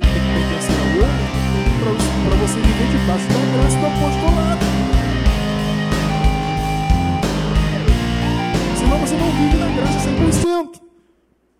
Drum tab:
HH |o-o-o-o-o-o-o-o-|o-o-o-o-o-o-o-o-|o-o-o-o-o-o-o-o-|o-o-o-o-o-o-----|
SD |----o--o-o--o---|----o--o-o--o---|----o--o----o---|----o-------o--o|
T2 |----------------|----------------|----------------|--------------o-|
BD |o-----o---o---o-|o-----o---o---o-|o-----o---o---o-|o-----o---o-----|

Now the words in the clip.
que tem que pertencer ao outro para você, você viver debaixo da graça do apostolado. Senão você não vive na graça 100%.